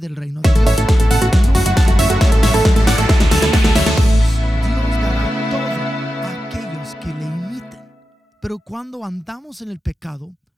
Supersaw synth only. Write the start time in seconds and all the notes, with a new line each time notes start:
0.44 C#5 E5
0.55 A4
0.66 C#5 E5
0.78 A4
0.89 A4
1.00 A4
1.11 A4 F#5
1.22 F#4
1.33 F#4
1.55 F#4
1.66 F#4
1.77 F#5 A5
1.88 F#4
1.99 C#5 E5
2.10 F#4
2.21 C#5 E5
2.32 A4
2.43 C#5 E5
2.54 A4
2.65 A4
2.76 A4
2.87 D5 F#5
2.98 A4
3.09 A4
3.31 A4
3.42 A4
3.53 F#5 A5
3.64 A4
3.75 C#5 E5
3.86 A4
3.97 E5